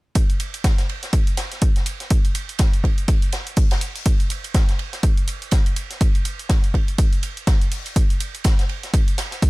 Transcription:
0.15 kick, closed hi-hat, ride
0.30 closed hi-hat
0.40 closed hi-hat, ride
0.54 closed hi-hat, ride
0.64 kick, snare, closed hi-hat, ride
0.78 snare, closed hi-hat
0.89 ride
1.03 snare, closed hi-hat
1.13 kick, closed hi-hat, ride
1.27 closed hi-hat
1.37 snare, closed hi-hat, ride
1.52 snare, closed hi-hat
1.62 kick, closed hi-hat, ride
1.76 snare, closed hi-hat
1.86 closed hi-hat, ride
2.00 snare, closed hi-hat
2.10 kick, closed hi-hat, ride
2.25 closed hi-hat, ride
2.35 closed hi-hat, ride
2.49 closed hi-hat
2.58 kick, snare, closed hi-hat, ride
2.74 closed hi-hat
2.84 kick, ride
2.98 closed hi-hat
3.08 kick, closed hi-hat, ride
3.22 closed hi-hat
3.32 snare, closed hi-hat, ride
3.47 closed hi-hat
3.56 kick, closed hi-hat, open hi-hat
3.71 snare, closed hi-hat, ride
3.81 closed hi-hat
3.96 closed hi-hat, open hi-hat
4.06 kick, closed hi-hat, ride
4.20 closed hi-hat
4.30 closed hi-hat, ride
4.44 closed hi-hat, ride
4.54 kick, snare, closed hi-hat, ride
4.69 snare, closed hi-hat
4.79 ride
4.93 snare, closed hi-hat
5.03 kick, closed hi-hat, ride
5.17 closed hi-hat
5.28 closed hi-hat, ride
5.42 closed hi-hat
5.51 kick, snare, closed hi-hat, ride
5.66 closed hi-hat, ride
5.76 closed hi-hat, ride
5.90 snare, closed hi-hat
6.01 kick, closed hi-hat, ride
6.15 closed hi-hat, ride
6.25 closed hi-hat, ride
6.39 closed hi-hat
6.49 kick, snare, closed hi-hat, ride
6.64 closed hi-hat
6.74 kick, ride
6.88 closed hi-hat
6.98 kick, closed hi-hat, ride
7.13 closed hi-hat
7.23 closed hi-hat, ride
7.37 closed hi-hat
7.47 kick, snare, closed hi-hat, ride
7.61 closed hi-hat
7.72 closed hi-hat, open hi-hat
7.86 closed hi-hat, ride
7.96 kick, closed hi-hat, ride
8.10 closed hi-hat
8.20 closed hi-hat, ride
8.34 closed hi-hat, ride
8.44 kick, snare, closed hi-hat, ride
8.59 snare, closed hi-hat
8.69 ride
8.83 snare, closed hi-hat
8.94 kick, closed hi-hat, ride
9.08 closed hi-hat
9.18 snare, closed hi-hat, ride
9.31 snare, closed hi-hat
9.42 kick, closed hi-hat, ride

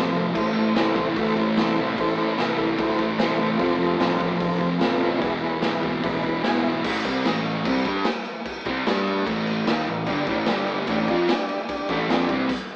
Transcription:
Already playing: A1 F2 C3 F3 A3 F4 A4 C5
0.13 C3 F3
0.34 A1 A2 E3 A3 E4 A4 C5, kick, crash
0.53 E3 A3
0.58 E4 A4 C5
0.75 C2 A2 E3 A3, snare, open hi-hat
0.79 E4 A4 C5
0.95 A2 E3 A3, kick
1.16 D2 A2 E3 A3, kick, open hi-hat
1.21 E4 A4 C5
1.36 A1 E3 A3, kick
1.57 C2 A2 E3 A3 E4 A4 C5, snare, open hi-hat
1.77 A3
1.81 E3
1.98 A1 A2 E3 E4 A4 C5, kick, open hi-hat
2.02 A3
2.17 A3 E4 A4 C5
2.21 E3
2.38 C2 A2 E3 A3 E4 A4 B4, snare, open hi-hat
2.58 A2 E3 A3, kick
2.78 D2 A2 E3 A3 E4 A4 C5, kick, open hi-hat
2.90 snare
2.99 A1 E3 A3, kick
3.19 C2 A2 E3 A3 E4 A4 C5, snare, open hi-hat
3.38 A3
3.42 E3
3.56 F1 F2 C3 F4 A4 C5, kick, open hi-hat
3.61 F3
3.77 F3 F4 A4 C5
3.82 C3
3.98 A1 F2 C3 F3 F4 A4 C5, snare, open hi-hat
4.19 F2 C3 F3, kick
4.36 F2 F4 A4 C5, kick, open hi-hat
4.41 A1 C3 F3
4.51 snare
4.59 F1 C3 F3, kick
4.78 F2 C3 F4 A4 B4, snare, open hi-hat
4.82 A1 F3
4.99 C3 F3
5.16 E2 E4 G#4 B4
5.21 E1 B2 E3, kick, open hi-hat
5.40 B2 E3 E4 G#4 B4
5.59 G#1 E2 B2 E4 G#4 B4, snare, open hi-hat
5.66 E3
5.82 E2 B2 E3, kick
6.03 A1 E2 B2 E4 G#4 B4, kick, open hi-hat
6.07 E3
6.23 E1 E3 B5, kick
6.27 B2
6.42 G#1 E2 B2 E4 G#4 B4 G#5, snare, open hi-hat
6.47 E3
6.64 E3 E5
6.69 B2
6.84 A1 A2 E3 A3, kick, crash
7.05 C2 C3 G3 C4, kick, crash
7.25 A1 A2 E3 A3, snare, crash
7.45 crash
7.65 C2 C3 G3 C4, kick, crash
7.85 G2 G3 D4 G4, kick, crash
8.05 snare, crash
8.25 crash
8.45 kick, crash
8.65 C2 C3 G3 C4, kick, crash
8.86 G2 G3 D4 G4, snare, crash
9.07 crash
9.26 A1 A2 E3 A3, kick, crash
9.47 crash
9.66 D#2 D#3 A#3 D#4, snare, crash
9.87 A1 A2 E3, crash
10.06 G1 G2 D3 G3 D4 G4 D5, kick, crash
10.27 A1 A2 E3 A3, kick, crash
10.46 G1 G2 D3 G3 D4 G4 D5, snare, crash
10.67 crash
10.87 A1 A2 E3 A3 D4 G4 D5, kick, crash
11.08 F2 F3 C4 F4, kick, crash
11.29 D4 G4, snare, crash
11.34 D5
11.49 crash
11.69 D4 G4 D5, kick, crash
11.89 A1 A2 E3 A3, kick, crash
12.09 F2 F3 C4 D4 F4 G4 D5, snare, crash
12.29 C2 C3 G3 C4, kick, crash
12.49 kick, crash

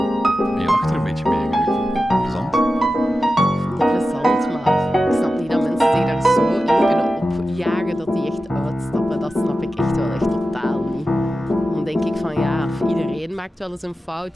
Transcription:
Already playing: G#3 A#3 C4 G4 A#5
0.25 D#6
0.38 G#3 A#3 C4 G4
0.68 C6
0.82 D#2
1.25 G#3 A#3 C4 G4 A#5
1.53 G#5
1.67 G#3 A#3 C4 G4
1.96 G5
2.10 B1 A#5
2.53 A#3 B3 C#4 D#4 C#6
2.81 B5
2.94 A#3 B3 C#4 D#4
3.23 A#5
3.37 F#1 C#6
3.79 A#3 B3 C#4 D#4 A#4 D#5 F#5 A#5
4.22 A#3 B3 C#4 D#4 B4 D#5 F#5 B5
4.66 F#1 A#4 D#5 F#5 A#5
4.94 F#4 C#5 D#5 F#5
5.07 A#3 B3 C#4 D#4
5.49 A#3 B3 C#4 D#4
5.80 A#4 E5 G5 A#5
5.93 C2
6.25 B4 B5
6.36 A3 A#3 C4 D4 E4
6.68 A#4 E5 G5 A#5
6.78 A3 A#3 C4 D4 E4 G4 G5
6.82 D5 E5
7.22 F2
7.65 F3 G3 A3 E4
8.07 F3 G3 A3 E4
8.50 C2
8.92 F3 G3 A3 E4
9.35 F3 G3 A3 E4
9.78 C2 E3
10.21 F3 G3 A3 E4
10.63 F3 G3 A3 E4
11.06 C2 E3
11.49 F3 G3 A3 E4
11.95 F3 G3 A3 E4
12.36 C2 E3
12.80 F3 G3 A3 E4

